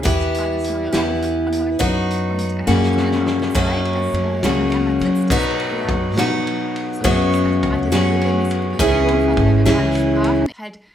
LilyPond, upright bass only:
\new Staff \with { instrumentName = "Upright bass" } { \clef bass \time 6/8 \key b \major \tempo 4. = 69 e,4. e,4. | fis,4. fis,4. | fis,4 fis,8 cis,4 fis8 | b,4 fis,8 b,4. |
fis,4 cis,8 fis,4. | cis,4 gis,,8 cis,4. | }